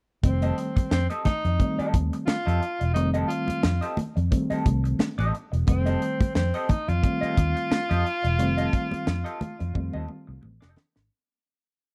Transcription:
0.23 fingered electric bass F1, reed electric piano D#3 G3 A3 C4, tenor saxophone C4, muted clean electric guitar stroke, kick, closed hi-hat
0.42 clean electric guitar C4 G4 A4 D#5, closed hi-hat, muted conga
0.57 muted clean electric guitar stroke, closed hi-hat
0.76 muted clean electric guitar stroke, muted fingered electric bass stroke, kick, closed hi-hat, high conga
0.91 fingered electric bass F2, tenor saxophone C4, muted clean electric guitar stroke, snare, muted conga
1.10 clean electric guitar C4 G4 A4 D#5, closed hi-hat, muted conga
1.25 tenor saxophone D#4, muted fingered electric bass stroke, muted clean electric guitar stroke, kick, snare, closed hi-hat, high conga, low conga
1.45 fingered electric bass F2, muted clean electric guitar stroke, closed hi-hat, low conga
1.59 reed electric piano D#3 G3 A3 C4, muted clean electric guitar stroke, kick, closed hi-hat
1.79 clean electric guitar C4 G4 A4 D#5, muted fingered electric bass stroke, closed hi-hat
1.94 fingered electric bass D#2, muted clean electric guitar stroke, kick, closed hi-hat, high conga
2.13 muted clean electric guitar stroke, closed hi-hat
2.26 tenor saxophone F4, muted clean electric guitar stroke, snare, muted conga, high conga
2.46 fingered electric bass F2, clean electric guitar C4 G4 A4 D#5, closed hi-hat
2.61 muted clean electric guitar stroke, closed hi-hat
2.80 fingered electric bass E1, muted clean electric guitar stroke, closed hi-hat
2.94 fingered electric bass F1, reed electric piano D#3 G3 A3 C4, tenor saxophone D#4, muted clean electric guitar stroke, closed hi-hat
3.14 clean electric guitar C4 G4 A4 D#5, closed hi-hat, muted conga
3.28 tenor saxophone F4, muted clean electric guitar stroke, closed hi-hat
3.47 muted clean electric guitar stroke, muted fingered electric bass stroke, closed hi-hat, high conga
3.63 fingered electric bass F2, muted clean electric guitar stroke, snare, muted conga
3.81 clean electric guitar C4 G4 A4 D#5, closed hi-hat
3.97 muted clean electric guitar stroke, muted fingered electric bass stroke, closed hi-hat, high conga, low conga
4.16 fingered electric bass F2, muted clean electric guitar stroke, closed hi-hat, low conga
4.31 reed electric piano D#3 G3 A3 C4, muted clean electric guitar stroke, kick, closed hi-hat, muted conga
4.50 clean electric guitar C4 G4 A4 D#5, muted fingered electric bass stroke, closed hi-hat, muted conga
4.66 fingered electric bass C2, muted clean electric guitar stroke, kick, closed hi-hat, high conga
4.84 muted clean electric guitar stroke, closed hi-hat
4.99 muted clean electric guitar stroke, muted fingered electric bass stroke, snare, muted conga, high conga
5.18 fingered electric bass A1, clean electric guitar C4 G4 A4 D#5, closed hi-hat, muted conga
5.33 muted clean electric guitar stroke, closed hi-hat
5.52 fingered electric bass E1, muted clean electric guitar stroke, closed hi-hat
5.67 fingered electric bass F1, reed electric piano D#3 G3 A3 C4, tenor saxophone C4, muted clean electric guitar stroke, kick, closed hi-hat, muted conga
5.86 clean electric guitar C4 G4 A4 D#5, closed hi-hat, muted conga
6.01 muted clean electric guitar stroke, closed hi-hat
6.20 muted clean electric guitar stroke, muted fingered electric bass stroke, kick, closed hi-hat, high conga
6.35 fingered electric bass F2, tenor saxophone C4, muted clean electric guitar stroke, snare, muted conga
6.54 clean electric guitar C4 G4 A4 D#5, closed hi-hat
6.69 tenor saxophone D#4, muted clean electric guitar stroke, muted fingered electric bass stroke, kick, closed hi-hat, high conga, low conga
6.88 fingered electric bass F2, tenor saxophone F4, muted clean electric guitar stroke, closed hi-hat, low conga
7.02 reed electric piano D#3 G3 A3 C4, muted clean electric guitar stroke, kick, closed hi-hat, muted conga
7.21 clean electric guitar C4 G4 A4 D#5, muted fingered electric bass stroke, closed hi-hat
7.37 fingered electric bass D#2, muted clean electric guitar stroke, kick, closed hi-hat, high conga
7.55 muted clean electric guitar stroke, closed hi-hat
7.71 muted clean electric guitar stroke, snare, muted conga, high conga
7.89 fingered electric bass F2, clean electric guitar C4 G4 A4 D#5, closed hi-hat, muted conga
8.05 muted clean electric guitar stroke, closed hi-hat
8.23 fingered electric bass E1, muted clean electric guitar stroke, closed hi-hat
8.38 fingered electric bass F1, reed electric piano D#3 G3 A3 C4, muted clean electric guitar stroke, closed hi-hat, muted conga
8.57 clean electric guitar C4 G4 A4 D#5, closed hi-hat, muted conga
8.72 muted clean electric guitar stroke, kick, closed hi-hat
8.91 muted clean electric guitar stroke, muted fingered electric bass stroke, closed hi-hat, high conga
9.06 fingered electric bass F2, muted clean electric guitar stroke, snare, muted conga
9.24 clean electric guitar C4 G4 A4 D#5, closed hi-hat
9.40 muted clean electric guitar stroke, muted fingered electric bass stroke, closed hi-hat, high conga, low conga
9.59 fingered electric bass F2, muted clean electric guitar stroke, closed hi-hat, low conga
9.74 fingered electric bass F2, reed electric piano D#3 G3 A3 C4, muted clean electric guitar stroke, kick, muted conga
9.93 fingered electric bass D#2, clean electric guitar C4 G4 A4 D#5, muted conga
10.08 muted clean electric guitar stroke, high conga
10.27 fingered electric bass C2, muted clean electric guitar stroke
10.41 fingered electric bass A1, muted clean electric guitar stroke, muted conga, high conga
10.61 fingered electric bass F1, clean electric guitar C4 G4 A4 D#5, snare, muted conga
10.76 muted clean electric guitar stroke, snare, low conga
10.95 fingered electric bass G#1, muted clean electric guitar stroke, snare

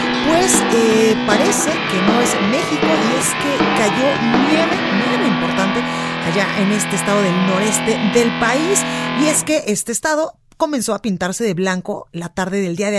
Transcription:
Already playing: distorted electric guitar B2 F#3
0.00 distorted electric guitar B3
0.14 open hi-hat, tambourine
0.34 kick, tambourine
0.52 snare, open hi-hat, tambourine
0.71 kick, open hi-hat, tambourine
0.91 kick, open hi-hat, tambourine
1.10 kick, open hi-hat, tambourine
1.29 snare, open hi-hat, tambourine
1.49 open hi-hat, tambourine
1.67 distorted electric guitar A2 E3 A3, kick, open hi-hat
1.87 kick, open hi-hat
2.07 snare, open hi-hat
2.25 kick, open hi-hat
2.44 kick, open hi-hat
2.64 kick, open hi-hat
2.82 snare, open hi-hat
3.01 open hi-hat
3.20 distorted electric guitar D3 A3 D4, kick, open hi-hat
3.40 kick, open hi-hat
3.59 snare, open hi-hat
3.78 kick, open hi-hat
3.96 kick, open hi-hat
4.15 kick, open hi-hat
4.33 snare, open hi-hat
4.55 snare
4.72 distorted electric guitar E2 B2 E3, kick, crash

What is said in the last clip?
pues eh, parece que no es México y es que cayó nieve, nieve importante allá en este estado del noreste del país. Y es que este estado comenzó a pintarse de blanco la tarde del día de